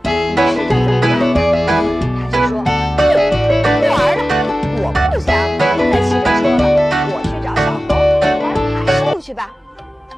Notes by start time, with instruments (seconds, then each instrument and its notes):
0.04 upright bass E2, steel-string acoustic guitar E2, fiddle G#4, resonator guitar played with a steel bar E5
0.37 steel-string acoustic guitar E3 G#3 B3 E4, mandolin B3 E4 B4 G#5, fiddle E4, resonator guitar played with a steel bar C#5
0.55 steel-string acoustic guitar B3 E4, fiddle D4, resonator guitar played with a steel bar B4
0.70 upright bass B1, steel-string acoustic guitar B2, fiddle B3, resonator guitar played with a steel bar G#4
0.88 fiddle B3, resonator guitar played with a steel bar G#4
1.02 steel-string acoustic guitar E3 G#3 B3 E4, mandolin B3 E4 B4 G#5, fiddle E4, resonator guitar played with a steel bar B4
1.20 steel-string acoustic guitar B3 E4, fiddle E4, resonator guitar played with a steel bar C#5
1.35 upright bass E2, steel-string acoustic guitar E2, fiddle G#4, resonator guitar played with a steel bar D5
1.53 fiddle G#4, resonator guitar played with a steel bar E5
1.67 steel-string acoustic guitar E3 G#3 B3 E4, mandolin B3 E4 B4 G#5
1.86 steel-string acoustic guitar B3 E4
2.01 upright bass B1, steel-string acoustic guitar B2
2.33 steel-string acoustic guitar C#3, mandolin B3 E4 B4 G#5
2.66 upright bass D2, steel-string acoustic guitar D3, fiddle A4, resonator guitar played with a steel bar F#5
2.98 steel-string acoustic guitar D3 A3 D4 F#4, mandolin A3 F#4 D5 F#5, fiddle F#4, resonator guitar played with a steel bar D5
3.17 fiddle G#4, resonator guitar played with a steel bar E5
3.31 upright bass A1, steel-string acoustic guitar A2, fiddle F#4, resonator guitar played with a steel bar D5
3.50 fiddle E4, resonator guitar played with a steel bar C#5
3.64 steel-string acoustic guitar D3 A3 D4 F#4, mandolin A3 F#4 D5 F#5, fiddle D4, resonator guitar played with a steel bar B4
3.82 fiddle E4, resonator guitar played with a steel bar C#5
3.97 upright bass D2, steel-string acoustic guitar D3, fiddle F#4, resonator guitar played with a steel bar D5
4.15 fiddle D4, resonator guitar played with a steel bar B4
4.29 steel-string acoustic guitar D3 A3 D4 F#4, mandolin A3 F#4 D5 F#5
4.47 fiddle D4, steel-string acoustic guitar D4 F#4, resonator guitar played with a steel bar A4
4.63 upright bass C#2, steel-string acoustic guitar G#2
4.95 upright bass D2, steel-string acoustic guitar F#2, mandolin A3 F#4 D5 F#5
5.27 upright bass E2, steel-string acoustic guitar E2, fiddle G#4, resonator guitar played with a steel bar E5
5.59 steel-string acoustic guitar E3 G#3 B3 E4, mandolin B3 E4 B4 G#5, fiddle E4, resonator guitar played with a steel bar C#5
5.78 steel-string acoustic guitar B3 E4, fiddle D4, resonator guitar played with a steel bar B4
5.92 upright bass F#2, steel-string acoustic guitar B2, fiddle B3, resonator guitar played with a steel bar G#4
6.11 fiddle B3, resonator guitar played with a steel bar G#4
6.25 upright bass E2, steel-string acoustic guitar E3 G#3 B3 E4, mandolin B3 E4 B4 G#5, fiddle E4, resonator guitar played with a steel bar B4
6.43 steel-string acoustic guitar B3 E4, fiddle E4, resonator guitar played with a steel bar C#5
6.58 upright bass D2, steel-string acoustic guitar D3, fiddle F#4, resonator guitar played with a steel bar D5
6.77 fiddle A4, resonator guitar played with a steel bar E5
6.91 steel-string acoustic guitar D3 A3 D4 F#4, mandolin A3 F#4 D5 F#5
7.09 steel-string acoustic guitar D4 F#4
7.24 upright bass A1, steel-string acoustic guitar A2
7.56 steel-string acoustic guitar D3 A3 D4 F#4, mandolin A3 F#4 D5 F#5
7.75 steel-string acoustic guitar D4 F#4
7.89 upright bass D2, steel-string acoustic guitar D3, fiddle F#4, resonator guitar played with a steel bar D5
8.22 steel-string acoustic guitar D3 A3 D4 F#4, mandolin A3 F#4 D5 F#5, fiddle F#4, resonator guitar played with a steel bar C#5
8.40 fiddle D4, resonator guitar played with a steel bar B4
8.55 upright bass A1, steel-string acoustic guitar A2, fiddle D4, resonator guitar played with a steel bar A4
8.87 steel-string acoustic guitar D3 A3 D4 F#4, mandolin A3 F#4 D5 F#5, fiddle F#4, resonator guitar played with a steel bar C#5
9.06 fiddle F#4, resonator guitar played with a steel bar D5